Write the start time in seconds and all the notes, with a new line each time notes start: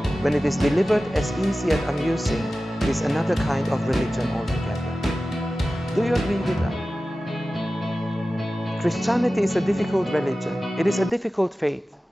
Already playing: A4 C#6
0.03 F#1 F#2 C#3 F#3 A3 C#4 F#4 C#5 F#5, kick, ride
0.32 ride
0.59 A1 F#2 C#3 F#3 A3 C#4 F#4, kick, snare, ride
0.87 F#2 C#3 F#3 A3 C#4 F#4, ride
1.16 B1 B2 F#3 B3 D#4 F#4 B4 D#5 D#6, kick, ride
1.43 ride
1.70 B1 B2 F#3 B3 D#4 F#4, kick, snare, ride
1.97 B2 F#3 B3 D#4 F#4, ride
2.25 A1 A2 E3 A3 C#4 A4 C#5 E5 A5 E6, kick, ride
2.53 ride
2.81 A1 A2 E3 A3 C#4 A4, kick, snare, ride
3.09 A2 E3 A3 C#4 A4, ride
3.36 A1 A2 E3 A3 C#4 A4, kick, ride
3.65 ride
3.93 B1 A2 E3 A3 C#4 A4, kick, snare, ride
4.20 A2 E3 A3 C#4 A4, ride
4.47 E1 E2 B2 E3 B3 E4 F#4 B4 E5 F#5, kick, ride
4.75 ride
5.03 E2 B2 E3 B3 E4 F#4, kick, snare, ride
5.31 E2 B2 E3 B3 E4 F#4, ride
5.59 E1 E2 B2 E3 B3 E4 F#4, kick, ride
5.88 A1, ride
6.15 B1 E2 B2 E3 B3 E4 F#4, kick, snare, ride
6.43 C#2 E2 B2 E3 B3 E4 F#4, snare
6.58 floor tom
6.70 C#3 E3 G#3 D#4 E4 G#4 D#5 G#5 C#6
7.26 C#3 E3 G#3 D#4 E4
7.54 A2 E3 A3 C#4 E4 A4 C#5
7.81 A2 E3 A3 C#4 E4
8.38 A2 E3 A3 C#4 E4
8.65 A2 E3 A3 C#4 E4
8.93 F#2 C#3 F#3 A3 C#4 F#4 F#5
9.49 F#2 C#3 F#3 A3 C#4 F#4
9.77 F#2 C#3 F#3 A3 C#4 F#4
10.03 B2 F#3 B3 D#4 F#4 B4 D#5 D#6
10.62 B2 F#3 B3 D#4 F#4
10.88 B2 F#3 B3 D#4 F#4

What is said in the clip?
When it is delivered as easy and amusing, it is another kind of religion altogether. Do you agree with that? Christianity is a difficult religion. It is a difficult faith.